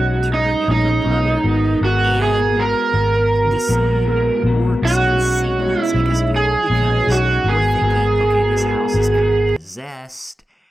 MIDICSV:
0, 0, Header, 1, 4, 480
1, 0, Start_track
1, 0, Key_signature, 5, "minor"
1, 0, Tempo, 750939
1, 1159, Time_signature, 4, 2, 24, 8
1, 6114, End_track
2, 0, Start_track
2, 0, Title_t, "Electric slide guitar"
2, 0, Program_c, 0, 29
2, 0, Note_on_c, 0, 66, 75
2, 179, Note_off_c, 0, 66, 0
2, 215, Note_on_c, 0, 63, 79
2, 445, Note_off_c, 0, 63, 0
2, 453, Note_on_c, 0, 63, 80
2, 1140, Note_off_c, 0, 63, 0
2, 1179, Note_on_c, 0, 66, 79
2, 1416, Note_off_c, 0, 66, 0
2, 1420, Note_on_c, 0, 68, 93
2, 1656, Note_off_c, 0, 68, 0
2, 1660, Note_on_c, 0, 70, 76
2, 2824, Note_off_c, 0, 70, 0
2, 3099, Note_on_c, 0, 66, 94
2, 3719, Note_off_c, 0, 66, 0
2, 3719, Note_on_c, 0, 64, 94
2, 4024, Note_off_c, 0, 64, 0
2, 4065, Note_on_c, 0, 68, 103
2, 4546, Note_off_c, 0, 68, 0
2, 4548, Note_on_c, 0, 66, 92
2, 4780, Note_off_c, 0, 66, 0
2, 4784, Note_on_c, 0, 68, 89
2, 6114, Note_off_c, 0, 68, 0
2, 6114, End_track
3, 0, Start_track
3, 0, Title_t, "Clean electric guitar"
3, 0, Program_c, 1, 27
3, 0, Note_on_c, 1, 47, 50
3, 0, Note_on_c, 1, 56, 54
3, 0, Note_on_c, 1, 61, 65
3, 0, Note_on_c, 1, 63, 65
3, 87, Note_off_c, 1, 63, 0
3, 91, Note_off_c, 1, 47, 0
3, 92, Note_off_c, 1, 56, 0
3, 94, Note_off_c, 1, 61, 0
3, 95, Note_on_c, 1, 63, 44
3, 102, Note_on_c, 1, 61, 44
3, 110, Note_on_c, 1, 56, 38
3, 437, Note_off_c, 1, 56, 0
3, 441, Note_off_c, 1, 61, 0
3, 441, Note_off_c, 1, 63, 0
3, 441, Note_on_c, 1, 47, 57
3, 445, Note_on_c, 1, 56, 55
3, 448, Note_on_c, 1, 61, 61
3, 453, Note_on_c, 1, 63, 63
3, 558, Note_off_c, 1, 63, 0
3, 566, Note_on_c, 1, 63, 48
3, 569, Note_off_c, 1, 61, 0
3, 572, Note_off_c, 1, 47, 0
3, 572, Note_off_c, 1, 56, 0
3, 577, Note_on_c, 1, 61, 45
3, 580, Note_on_c, 1, 56, 40
3, 665, Note_off_c, 1, 56, 0
3, 668, Note_off_c, 1, 61, 0
3, 671, Note_on_c, 1, 47, 69
3, 673, Note_off_c, 1, 63, 0
3, 673, Note_on_c, 1, 56, 71
3, 676, Note_on_c, 1, 61, 68
3, 681, Note_on_c, 1, 63, 78
3, 793, Note_off_c, 1, 63, 0
3, 800, Note_on_c, 1, 63, 45
3, 802, Note_off_c, 1, 61, 0
3, 807, Note_off_c, 1, 47, 0
3, 808, Note_off_c, 1, 56, 0
3, 810, Note_on_c, 1, 61, 41
3, 820, Note_on_c, 1, 56, 38
3, 902, Note_off_c, 1, 56, 0
3, 910, Note_off_c, 1, 61, 0
3, 910, Note_on_c, 1, 56, 53
3, 913, Note_off_c, 1, 63, 0
3, 913, Note_on_c, 1, 59, 57
3, 917, Note_on_c, 1, 66, 52
3, 923, Note_on_c, 1, 70, 52
3, 1149, Note_off_c, 1, 56, 0
3, 1153, Note_off_c, 1, 59, 0
3, 1157, Note_on_c, 1, 56, 72
3, 1158, Note_off_c, 1, 66, 0
3, 1159, Note_off_c, 1, 70, 0
3, 1160, Note_on_c, 1, 59, 82
3, 1166, Note_on_c, 1, 66, 79
3, 1167, Note_on_c, 1, 70, 73
3, 1382, Note_off_c, 1, 56, 0
3, 1389, Note_off_c, 1, 59, 0
3, 1390, Note_on_c, 1, 56, 49
3, 1394, Note_off_c, 1, 66, 0
3, 1396, Note_on_c, 1, 59, 58
3, 1400, Note_off_c, 1, 70, 0
3, 1402, Note_on_c, 1, 66, 58
3, 1408, Note_on_c, 1, 70, 61
3, 1518, Note_off_c, 1, 70, 0
3, 1524, Note_off_c, 1, 66, 0
3, 1526, Note_off_c, 1, 56, 0
3, 1526, Note_on_c, 1, 70, 47
3, 1530, Note_off_c, 1, 59, 0
3, 1531, Note_on_c, 1, 66, 39
3, 1541, Note_on_c, 1, 59, 41
3, 1630, Note_off_c, 1, 59, 0
3, 1633, Note_off_c, 1, 70, 0
3, 1634, Note_on_c, 1, 56, 68
3, 1636, Note_off_c, 1, 66, 0
3, 1637, Note_on_c, 1, 59, 66
3, 1641, Note_on_c, 1, 70, 76
3, 1643, Note_on_c, 1, 66, 71
3, 1862, Note_off_c, 1, 56, 0
3, 1869, Note_off_c, 1, 59, 0
3, 1869, Note_off_c, 1, 66, 0
3, 1869, Note_on_c, 1, 56, 51
3, 1876, Note_on_c, 1, 59, 54
3, 1877, Note_on_c, 1, 66, 51
3, 1880, Note_off_c, 1, 70, 0
3, 1887, Note_on_c, 1, 70, 60
3, 1999, Note_off_c, 1, 70, 0
3, 2006, Note_off_c, 1, 56, 0
3, 2007, Note_on_c, 1, 70, 45
3, 2010, Note_off_c, 1, 59, 0
3, 2010, Note_off_c, 1, 66, 0
3, 2020, Note_on_c, 1, 66, 41
3, 2024, Note_on_c, 1, 59, 34
3, 2346, Note_off_c, 1, 59, 0
3, 2350, Note_on_c, 1, 56, 59
3, 2352, Note_off_c, 1, 66, 0
3, 2354, Note_on_c, 1, 59, 69
3, 2357, Note_off_c, 1, 70, 0
3, 2360, Note_on_c, 1, 66, 68
3, 2369, Note_on_c, 1, 70, 83
3, 2475, Note_off_c, 1, 70, 0
3, 2482, Note_off_c, 1, 66, 0
3, 2482, Note_on_c, 1, 70, 55
3, 2486, Note_off_c, 1, 56, 0
3, 2488, Note_off_c, 1, 59, 0
3, 2490, Note_on_c, 1, 66, 48
3, 2497, Note_on_c, 1, 59, 43
3, 2587, Note_off_c, 1, 59, 0
3, 2591, Note_off_c, 1, 66, 0
3, 2592, Note_on_c, 1, 56, 85
3, 2594, Note_off_c, 1, 70, 0
3, 2595, Note_on_c, 1, 59, 78
3, 2599, Note_on_c, 1, 66, 73
3, 2601, Note_on_c, 1, 70, 84
3, 2835, Note_off_c, 1, 56, 0
3, 2837, Note_off_c, 1, 59, 0
3, 2839, Note_off_c, 1, 66, 0
3, 2840, Note_off_c, 1, 70, 0
3, 2842, Note_on_c, 1, 56, 59
3, 2848, Note_on_c, 1, 59, 58
3, 2852, Note_on_c, 1, 66, 62
3, 2853, Note_on_c, 1, 70, 69
3, 3079, Note_on_c, 1, 47, 69
3, 3080, Note_off_c, 1, 56, 0
3, 3083, Note_off_c, 1, 59, 0
3, 3085, Note_off_c, 1, 66, 0
3, 3086, Note_off_c, 1, 70, 0
3, 3087, Note_on_c, 1, 56, 71
3, 3093, Note_on_c, 1, 61, 89
3, 3093, Note_on_c, 1, 63, 84
3, 3311, Note_off_c, 1, 47, 0
3, 3318, Note_on_c, 1, 47, 57
3, 3320, Note_off_c, 1, 56, 0
3, 3326, Note_off_c, 1, 61, 0
3, 3326, Note_off_c, 1, 63, 0
3, 3328, Note_on_c, 1, 56, 59
3, 3337, Note_on_c, 1, 61, 62
3, 3341, Note_on_c, 1, 63, 58
3, 3445, Note_off_c, 1, 63, 0
3, 3450, Note_off_c, 1, 47, 0
3, 3453, Note_on_c, 1, 63, 52
3, 3454, Note_off_c, 1, 61, 0
3, 3455, Note_off_c, 1, 56, 0
3, 3462, Note_on_c, 1, 61, 46
3, 3470, Note_on_c, 1, 56, 39
3, 3560, Note_off_c, 1, 63, 0
3, 3561, Note_off_c, 1, 56, 0
3, 3562, Note_off_c, 1, 61, 0
3, 3564, Note_on_c, 1, 47, 75
3, 3569, Note_on_c, 1, 56, 76
3, 3570, Note_on_c, 1, 61, 72
3, 3574, Note_on_c, 1, 63, 82
3, 3788, Note_off_c, 1, 47, 0
3, 3794, Note_off_c, 1, 56, 0
3, 3796, Note_on_c, 1, 47, 51
3, 3802, Note_off_c, 1, 61, 0
3, 3802, Note_off_c, 1, 63, 0
3, 3802, Note_on_c, 1, 56, 66
3, 3809, Note_on_c, 1, 63, 65
3, 3810, Note_on_c, 1, 61, 62
3, 3923, Note_off_c, 1, 63, 0
3, 3929, Note_off_c, 1, 47, 0
3, 3930, Note_off_c, 1, 61, 0
3, 3930, Note_on_c, 1, 63, 44
3, 3932, Note_off_c, 1, 56, 0
3, 3937, Note_on_c, 1, 61, 42
3, 3948, Note_on_c, 1, 56, 35
3, 4273, Note_off_c, 1, 56, 0
3, 4276, Note_on_c, 1, 47, 57
3, 4279, Note_off_c, 1, 61, 0
3, 4279, Note_off_c, 1, 63, 0
3, 4281, Note_on_c, 1, 56, 58
3, 4287, Note_on_c, 1, 61, 58
3, 4289, Note_on_c, 1, 63, 58
3, 4399, Note_off_c, 1, 63, 0
3, 4407, Note_on_c, 1, 63, 50
3, 4408, Note_off_c, 1, 56, 0
3, 4408, Note_off_c, 1, 61, 0
3, 4409, Note_off_c, 1, 47, 0
3, 4415, Note_on_c, 1, 61, 44
3, 4416, Note_on_c, 1, 56, 43
3, 4510, Note_off_c, 1, 56, 0
3, 4512, Note_off_c, 1, 61, 0
3, 4513, Note_on_c, 1, 47, 69
3, 4517, Note_off_c, 1, 63, 0
3, 4518, Note_on_c, 1, 56, 77
3, 4520, Note_on_c, 1, 61, 75
3, 4526, Note_on_c, 1, 63, 84
3, 4647, Note_off_c, 1, 63, 0
3, 4648, Note_off_c, 1, 47, 0
3, 4650, Note_off_c, 1, 56, 0
3, 4651, Note_off_c, 1, 61, 0
3, 4655, Note_on_c, 1, 63, 46
3, 4661, Note_on_c, 1, 61, 39
3, 4665, Note_on_c, 1, 56, 36
3, 4754, Note_off_c, 1, 56, 0
3, 4759, Note_off_c, 1, 61, 0
3, 4761, Note_off_c, 1, 63, 0
3, 4761, Note_on_c, 1, 56, 50
3, 4761, Note_on_c, 1, 59, 46
3, 4769, Note_on_c, 1, 66, 56
3, 4776, Note_on_c, 1, 70, 50
3, 4990, Note_off_c, 1, 56, 0
3, 4992, Note_off_c, 1, 59, 0
3, 4996, Note_off_c, 1, 66, 0
3, 4998, Note_on_c, 1, 56, 66
3, 4999, Note_off_c, 1, 70, 0
3, 5000, Note_on_c, 1, 59, 67
3, 5003, Note_on_c, 1, 66, 76
3, 5007, Note_on_c, 1, 70, 77
3, 5230, Note_off_c, 1, 56, 0
3, 5237, Note_off_c, 1, 59, 0
3, 5237, Note_on_c, 1, 56, 54
3, 5241, Note_off_c, 1, 66, 0
3, 5243, Note_off_c, 1, 70, 0
3, 5244, Note_on_c, 1, 59, 50
3, 5248, Note_on_c, 1, 66, 59
3, 5255, Note_on_c, 1, 70, 63
3, 5369, Note_off_c, 1, 70, 0
3, 5370, Note_off_c, 1, 56, 0
3, 5373, Note_off_c, 1, 59, 0
3, 5375, Note_off_c, 1, 66, 0
3, 5377, Note_on_c, 1, 70, 51
3, 5388, Note_on_c, 1, 66, 47
3, 5393, Note_on_c, 1, 59, 43
3, 5467, Note_off_c, 1, 59, 0
3, 5470, Note_on_c, 1, 56, 71
3, 5473, Note_off_c, 1, 66, 0
3, 5475, Note_off_c, 1, 70, 0
3, 5475, Note_on_c, 1, 59, 84
3, 5481, Note_on_c, 1, 66, 78
3, 5482, Note_on_c, 1, 70, 87
3, 5714, Note_off_c, 1, 56, 0
3, 5716, Note_off_c, 1, 59, 0
3, 5719, Note_off_c, 1, 66, 0
3, 5720, Note_off_c, 1, 70, 0
3, 5720, Note_on_c, 1, 56, 61
3, 5727, Note_on_c, 1, 59, 53
3, 5729, Note_on_c, 1, 66, 56
3, 5738, Note_on_c, 1, 70, 61
3, 5844, Note_off_c, 1, 70, 0
3, 5846, Note_off_c, 1, 66, 0
3, 5851, Note_off_c, 1, 56, 0
3, 5851, Note_on_c, 1, 70, 48
3, 5854, Note_on_c, 1, 66, 43
3, 5855, Note_off_c, 1, 59, 0
3, 5863, Note_on_c, 1, 59, 42
3, 6114, Note_off_c, 1, 59, 0
3, 6114, Note_off_c, 1, 66, 0
3, 6114, Note_off_c, 1, 70, 0
3, 6114, End_track
4, 0, Start_track
4, 0, Title_t, "Fingered electric bass"
4, 0, Program_c, 2, 33
4, 0, Note_on_c, 2, 35, 70
4, 341, Note_off_c, 2, 35, 0
4, 434, Note_on_c, 2, 34, 86
4, 628, Note_off_c, 2, 34, 0
4, 675, Note_on_c, 2, 35, 75
4, 869, Note_off_c, 2, 35, 0
4, 920, Note_on_c, 2, 32, 103
4, 1112, Note_off_c, 2, 32, 0
4, 1157, Note_on_c, 2, 32, 88
4, 1744, Note_off_c, 2, 32, 0
4, 1877, Note_on_c, 2, 32, 78
4, 2261, Note_off_c, 2, 32, 0
4, 2358, Note_on_c, 2, 34, 86
4, 2742, Note_off_c, 2, 34, 0
4, 2835, Note_on_c, 2, 34, 89
4, 3028, Note_off_c, 2, 34, 0
4, 3082, Note_on_c, 2, 35, 95
4, 3667, Note_off_c, 2, 35, 0
4, 3798, Note_on_c, 2, 35, 79
4, 4182, Note_off_c, 2, 35, 0
4, 4280, Note_on_c, 2, 34, 83
4, 4472, Note_off_c, 2, 34, 0
4, 4521, Note_on_c, 2, 35, 84
4, 4712, Note_off_c, 2, 35, 0
4, 4756, Note_on_c, 2, 32, 106
4, 4949, Note_off_c, 2, 32, 0
4, 4995, Note_on_c, 2, 32, 88
4, 5583, Note_off_c, 2, 32, 0
4, 5714, Note_on_c, 2, 32, 84
4, 6099, Note_off_c, 2, 32, 0
4, 6114, End_track
0, 0, End_of_file